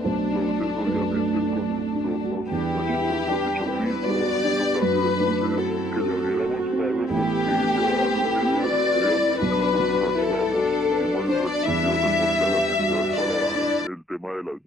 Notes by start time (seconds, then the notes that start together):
0.04 B1 A3 D4 F#4 A4 C5
0.32 D4
0.59 A3
0.87 F#2 B4
1.15 A3
1.42 D4
1.69 C4
1.95 D4
2.24 F#4
2.49 E2 G3 D4 E4 G4 B4
2.89 B3 E4
3.27 D4 G4
3.65 C4 E4 B4
3.87 B4
4.03 G3 B3 F#4 D5
4.43 D4 G4
4.81 F#2 A3 C4 D4 F#4 B4
5.19 A3 D4
5.57 C4 E4 F#4 A4
5.96 F#4 A4
6.34 C4 F#4
6.73 C4
7.09 A1 B3 E4 G4 B4
7.47 A3 D4
7.85 B3 C4 B4
8.24 C4 E4 A4
8.64 F#4 B4 D5
9.03 E4
9.40 B1 B3 D4 F#4 B4 D5
9.77 F#3 F#4
10.15 E4 A4 B4
10.53 D4 F#4
10.91 D4 B4
11.28 D4 C5
11.48 D5
11.66 E2 G3 D4 E4 E5
12.03 G3 D4
12.41 D4 G4 B4
12.79 G3 D4 F#4
13.18 D4 E4 B4 D5
13.55 D4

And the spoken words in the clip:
Entonces, obviamente, el conductor nos, nos, echó, nos echó pito, nos hizo cambio de luces, que le abriéramos paso porque llevaban un herido. Obviamente, nosotros actuamos, hicimos el respectivo reporte a la central para el tema de las